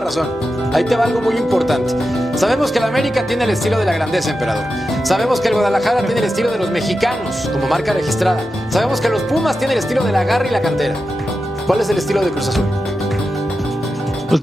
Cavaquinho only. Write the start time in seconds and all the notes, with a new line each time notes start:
0.09 muted cavaquinho stroke
0.22 G4 B4 E5
0.41 D4 G4 B4 E5
0.58 G4 B4 E5
0.87 G4 B4 E5
1.05 D4 G4 B4 E5
1.22 G4 B4 E5
1.50 G4 B4 E5
1.70 muted cavaquinho stroke
1.86 G4 B4 E5
2.00 D4 G4 B4 E5
2.13 G4 B4 E5
2.32 F4 A4 C5 D5
2.50 A4 C5 D5
2.64 muted cavaquinho stroke
2.78 A4 C5 D5
2.96 F4 A4 C5 D5
3.13 A4 C5 D5
3.42 A4 C5 D5
3.61 F4 G4 B4 D5
3.77 G4 B4 D5
4.06 G4 B4 D5
4.26 muted cavaquinho stroke
4.42 G4 B4 D5
4.56 F4 G4 B4 D5
4.71 G4 B4 D5
4.90 E4 B4 C5 E5
5.06 B4 C5 E5
5.21 muted cavaquinho stroke
5.35 B4 C5 E5
5.53 E4 B4 C5 E5
5.70 B4 E5
5.98 B4 C5 E5
6.16 E4 B4 C5 E5
6.34 B4 C5 E5
6.62 B4 C5 E5
6.81 muted cavaquinho stroke
6.97 B4 C5 E5
7.12 E4 B4 C5 E5
7.26 B4 C5 E5
7.45 F#4 A4 C5 D5
7.61 A4 C5 D5
7.75 muted cavaquinho stroke
7.90 A4 C5 D5
8.09 F#4 A4 C5 D5
8.25 A4 C5 D5
8.54 A4 C5 D5
8.72 F#4 A4 C5 D5
8.89 A4 C5 D5
9.17 A4 C5 D5
9.35 muted cavaquinho stroke
9.52 A4 C5 D5
9.65 F#4 A4 C5 D5
9.80 A4 C5 D5
9.99 D4 G4 B4 F#5
10.15 G4 B4 F#5
10.30 muted cavaquinho stroke
10.45 G4 B4 F#5
10.64 D4 G4 B4 F#5
10.80 G4 B4 F#5
11.08 G4 B4 F#5
11.26 D4 G4 B4 F#5
11.43 G4 B4 F#5
11.72 G4 B4 F#5
11.91 muted cavaquinho stroke
12.08 G4 B4 F#5
12.21 D4 G4 B4 F#5
12.37 G4 B4 F#5
12.55 D4 G4 B4 F#5
12.72 G4 B4 F#5
12.86 muted cavaquinho stroke
13.01 G4 B4 F#5
13.19 D4 G4 B4 F#5
13.35 G4 B4 F#5
13.64 G4 B4 F#5
13.82 D4 G4 B4 F#5
13.99 G4 B4 F#5
14.28 G4 B4 F#5